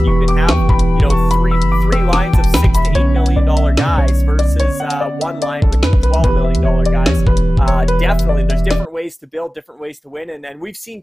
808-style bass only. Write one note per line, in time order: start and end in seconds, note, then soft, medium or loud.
0.07 0.50 E1 loud
0.49 0.60 E2 loud
0.59 0.69 E1 loud
0.69 0.91 E1 loud
0.90 0.99 D1 loud
1.00 1.63 E1 loud
1.62 1.94 F#1 loud
1.92 2.22 E1 loud
2.33 2.56 E1 loud
2.54 2.64 E2 loud
2.64 2.94 E1 loud
2.95 3.35 B1 loud
3.36 3.79 B1 loud
3.77 3.89 D3 loud
3.88 3.97 B1 loud
3.98 4.51 B1 loud
4.49 4.61 D2 loud
4.60 4.69 B1 loud
5.62 5.84 B1 loud
5.83 5.93 F#2 medium
5.93 6.15 B1 loud
6.14 6.23 C#2 loud
6.24 6.56 E1 loud
6.55 6.64 E2 loud
6.65 7.08 E1 loud
7.06 7.18 E2 loud
7.16 7.26 E1 loud
7.27 7.49 E1 loud
7.47 7.57 D1 loud
7.57 8.21 E1 loud
8.19 8.51 F#1 loud
8.50 8.79 E1 loud